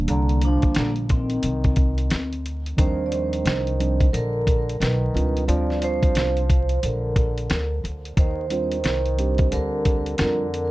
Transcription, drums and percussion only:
0.08 closed hi-hat
0.29 closed hi-hat
0.41 closed hi-hat
0.62 kick, closed hi-hat
0.74 snare, closed hi-hat
0.96 closed hi-hat
1.09 kick, closed hi-hat
1.30 closed hi-hat
1.43 closed hi-hat
1.64 kick, closed hi-hat
1.76 kick, closed hi-hat
1.98 closed hi-hat
2.10 snare, closed hi-hat
2.33 closed hi-hat
2.46 closed hi-hat
2.66 closed hi-hat
2.78 kick, closed hi-hat
3.12 closed hi-hat
3.33 closed hi-hat
3.46 snare, closed hi-hat
3.67 closed hi-hat
3.80 closed hi-hat
4.00 kick, closed hi-hat
4.14 closed hi-hat
4.47 kick, closed hi-hat
4.69 closed hi-hat
4.82 snare, closed hi-hat
5.17 closed hi-hat
5.37 closed hi-hat
5.49 closed hi-hat
5.70 snare
5.82 closed hi-hat
6.03 kick, closed hi-hat
6.15 snare, closed hi-hat
6.37 closed hi-hat
6.50 kick, closed hi-hat
6.69 closed hi-hat
6.83 closed hi-hat
7.16 kick, closed hi-hat
7.38 closed hi-hat
7.50 snare, closed hi-hat
7.85 closed hi-hat
8.05 closed hi-hat
8.17 kick, closed hi-hat
8.50 closed hi-hat
8.72 closed hi-hat
8.84 snare, closed hi-hat
9.06 closed hi-hat
9.19 closed hi-hat
9.38 kick, closed hi-hat
9.52 closed hi-hat
9.85 kick, closed hi-hat
10.06 closed hi-hat
10.18 snare, closed hi-hat
10.54 closed hi-hat

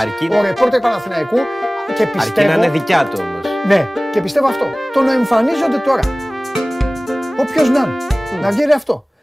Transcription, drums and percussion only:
6.03 kick, shaker
6.19 shaker
6.45 shaker
6.55 cross-stick, shaker
6.71 shaker
6.81 kick
6.95 shaker
7.07 shaker
7.22 shaker
7.48 shaker
7.58 cross-stick, shaker
7.74 shaker
8.00 shaker
8.11 kick, shaker
8.26 shaker
8.52 shaker

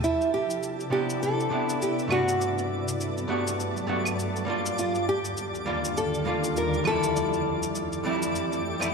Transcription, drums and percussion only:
0.04 cabasa
0.21 cabasa
0.50 cabasa
0.63 cabasa
0.80 cabasa
1.09 cabasa
1.23 cabasa
1.40 cabasa
1.69 cabasa
1.82 cabasa
1.99 cabasa
2.11 claves
2.28 cabasa
2.41 cabasa
2.58 cabasa
2.88 cabasa
3.00 cabasa
3.17 cabasa
3.47 cabasa
3.60 cabasa
3.77 cabasa
4.05 cabasa, claves
4.19 cabasa
4.36 cabasa
4.66 cabasa
4.78 cabasa
4.95 cabasa
5.25 cabasa
5.37 cabasa
5.55 cabasa
5.84 cabasa
5.97 cabasa
6.14 cabasa
6.44 cabasa
6.56 cabasa
6.74 cabasa
6.85 claves
7.03 cabasa
7.16 cabasa
7.33 cabasa
7.63 cabasa
7.75 cabasa
7.92 cabasa
8.22 cabasa
8.35 cabasa
8.52 cabasa
8.81 cabasa, claves

